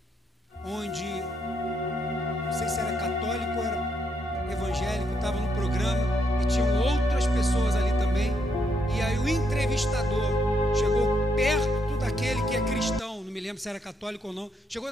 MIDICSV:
0, 0, Header, 1, 6, 480
1, 0, Start_track
1, 0, Key_signature, -6, "minor"
1, 0, Tempo, 500000
1, 12473, End_track
2, 0, Start_track
2, 0, Title_t, "Celesta"
2, 0, Program_c, 0, 8
2, 697, Control_c, 0, 64, 127
2, 844, Note_on_c, 0, 66, 16
2, 848, Note_on_c, 0, 77, 16
2, 2642, Note_off_c, 0, 66, 0
2, 2644, Note_off_c, 0, 77, 0
2, 4229, Control_c, 0, 64, 0
2, 4371, Control_c, 0, 64, 127
2, 4516, Note_on_c, 0, 80, 23
2, 6316, Note_off_c, 0, 80, 0
2, 7906, Control_c, 0, 64, 0
2, 8060, Control_c, 0, 64, 127
2, 8198, Note_on_c, 0, 77, 26
2, 8200, Note_on_c, 0, 65, 24
2, 9995, Note_off_c, 0, 77, 0
2, 9996, Note_off_c, 0, 65, 0
2, 11581, Control_c, 0, 64, 0
2, 11715, Control_c, 0, 64, 127
2, 11864, Note_on_c, 0, 72, 23
2, 11868, Note_on_c, 0, 83, 25
2, 12473, Note_off_c, 0, 72, 0
2, 12473, Note_off_c, 0, 83, 0
2, 12473, End_track
3, 0, Start_track
3, 0, Title_t, "Violin section"
3, 0, Program_c, 1, 48
3, 525, Note_on_c, 1, 66, 30
3, 526, Note_on_c, 1, 77, 31
3, 4167, Note_off_c, 1, 66, 0
3, 4168, Note_off_c, 1, 77, 0
3, 4207, Note_on_c, 1, 66, 32
3, 4208, Note_on_c, 1, 74, 32
3, 7847, Note_off_c, 1, 66, 0
3, 7847, Note_off_c, 1, 74, 0
3, 7888, Note_on_c, 1, 72, 44
3, 7890, Note_on_c, 1, 68, 40
3, 11525, Note_off_c, 1, 72, 0
3, 11526, Note_off_c, 1, 68, 0
3, 11565, Note_on_c, 1, 64, 41
3, 11566, Note_on_c, 1, 72, 43
3, 12473, Note_off_c, 1, 64, 0
3, 12473, Note_off_c, 1, 72, 0
3, 12473, End_track
4, 0, Start_track
4, 0, Title_t, "Cello section"
4, 0, Program_c, 2, 48
4, 534, Note_on_c, 2, 39, 26
4, 4172, Note_off_c, 2, 39, 0
4, 4216, Note_on_c, 2, 47, 29
4, 7851, Note_off_c, 2, 47, 0
4, 7892, Note_on_c, 2, 44, 35
4, 11528, Note_off_c, 2, 44, 0
4, 11565, Note_on_c, 2, 45, 42
4, 12473, Note_off_c, 2, 45, 0
4, 12473, End_track
5, 0, Start_track
5, 0, Title_t, "Double bass section"
5, 0, Program_c, 3, 48
5, 535, Note_on_c, 3, 39, 26
5, 4172, Note_off_c, 3, 39, 0
5, 4213, Note_on_c, 3, 35, 29
5, 7850, Note_off_c, 3, 35, 0
5, 7897, Note_on_c, 3, 32, 32
5, 11530, Note_off_c, 3, 32, 0
5, 11564, Note_on_c, 3, 33, 37
5, 12473, Note_off_c, 3, 33, 0
5, 12473, End_track
6, 0, Start_track
6, 0, Title_t, "Sub bass"
6, 0, Program_c, 4, 38
6, 531, Note_on_c, 4, 39, 48
6, 4213, Note_on_c, 4, 35, 45
6, 4228, Note_off_c, 4, 39, 0
6, 7894, Note_on_c, 4, 32, 54
6, 7909, Note_off_c, 4, 35, 0
6, 11559, Note_on_c, 4, 33, 55
6, 11574, Note_off_c, 4, 32, 0
6, 12473, Note_off_c, 4, 33, 0
6, 12473, End_track
0, 0, End_of_file